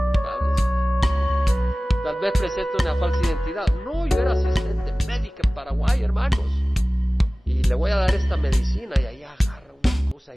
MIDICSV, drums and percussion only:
0, 0, Header, 1, 2, 480
1, 0, Start_track
1, 0, Key_signature, 3, "minor"
1, 0, Tempo, 881964
1, 78, Time_signature, 4, 2, 24, 8
1, 5505, End_track
2, 0, Start_track
2, 0, Title_t, "Drums"
2, 79, Note_on_c, 9, 36, 93
2, 133, Note_off_c, 9, 36, 0
2, 312, Note_on_c, 9, 42, 66
2, 318, Note_on_c, 9, 36, 79
2, 367, Note_off_c, 9, 42, 0
2, 372, Note_off_c, 9, 36, 0
2, 558, Note_on_c, 9, 36, 98
2, 562, Note_on_c, 9, 37, 97
2, 612, Note_off_c, 9, 36, 0
2, 616, Note_off_c, 9, 37, 0
2, 799, Note_on_c, 9, 36, 70
2, 802, Note_on_c, 9, 42, 66
2, 854, Note_off_c, 9, 36, 0
2, 857, Note_off_c, 9, 42, 0
2, 1037, Note_on_c, 9, 36, 102
2, 1092, Note_off_c, 9, 36, 0
2, 1279, Note_on_c, 9, 36, 88
2, 1282, Note_on_c, 9, 42, 64
2, 1333, Note_off_c, 9, 36, 0
2, 1337, Note_off_c, 9, 42, 0
2, 1519, Note_on_c, 9, 36, 107
2, 1524, Note_on_c, 9, 37, 111
2, 1573, Note_off_c, 9, 36, 0
2, 1578, Note_off_c, 9, 37, 0
2, 1760, Note_on_c, 9, 36, 76
2, 1761, Note_on_c, 9, 42, 63
2, 1764, Note_on_c, 9, 37, 64
2, 1814, Note_off_c, 9, 36, 0
2, 1815, Note_off_c, 9, 42, 0
2, 1819, Note_off_c, 9, 37, 0
2, 1999, Note_on_c, 9, 36, 98
2, 2054, Note_off_c, 9, 36, 0
2, 2236, Note_on_c, 9, 42, 67
2, 2239, Note_on_c, 9, 36, 86
2, 2291, Note_off_c, 9, 42, 0
2, 2293, Note_off_c, 9, 36, 0
2, 2480, Note_on_c, 9, 36, 102
2, 2486, Note_on_c, 9, 37, 98
2, 2534, Note_off_c, 9, 36, 0
2, 2541, Note_off_c, 9, 37, 0
2, 2721, Note_on_c, 9, 36, 75
2, 2726, Note_on_c, 9, 42, 67
2, 2776, Note_off_c, 9, 36, 0
2, 2780, Note_off_c, 9, 42, 0
2, 2959, Note_on_c, 9, 36, 97
2, 3013, Note_off_c, 9, 36, 0
2, 3200, Note_on_c, 9, 36, 86
2, 3206, Note_on_c, 9, 42, 67
2, 3254, Note_off_c, 9, 36, 0
2, 3260, Note_off_c, 9, 42, 0
2, 3439, Note_on_c, 9, 36, 113
2, 3444, Note_on_c, 9, 37, 107
2, 3494, Note_off_c, 9, 36, 0
2, 3499, Note_off_c, 9, 37, 0
2, 3680, Note_on_c, 9, 36, 75
2, 3682, Note_on_c, 9, 42, 62
2, 3735, Note_off_c, 9, 36, 0
2, 3736, Note_off_c, 9, 42, 0
2, 3920, Note_on_c, 9, 36, 98
2, 3974, Note_off_c, 9, 36, 0
2, 4157, Note_on_c, 9, 42, 63
2, 4159, Note_on_c, 9, 36, 77
2, 4212, Note_off_c, 9, 42, 0
2, 4213, Note_off_c, 9, 36, 0
2, 4399, Note_on_c, 9, 36, 98
2, 4402, Note_on_c, 9, 37, 94
2, 4453, Note_off_c, 9, 36, 0
2, 4457, Note_off_c, 9, 37, 0
2, 4640, Note_on_c, 9, 36, 80
2, 4643, Note_on_c, 9, 37, 60
2, 4643, Note_on_c, 9, 42, 67
2, 4694, Note_off_c, 9, 36, 0
2, 4697, Note_off_c, 9, 37, 0
2, 4698, Note_off_c, 9, 42, 0
2, 4876, Note_on_c, 9, 36, 94
2, 4931, Note_off_c, 9, 36, 0
2, 5118, Note_on_c, 9, 36, 91
2, 5122, Note_on_c, 9, 42, 65
2, 5172, Note_off_c, 9, 36, 0
2, 5176, Note_off_c, 9, 42, 0
2, 5357, Note_on_c, 9, 36, 110
2, 5361, Note_on_c, 9, 38, 53
2, 5411, Note_off_c, 9, 36, 0
2, 5416, Note_off_c, 9, 38, 0
2, 5505, End_track
0, 0, End_of_file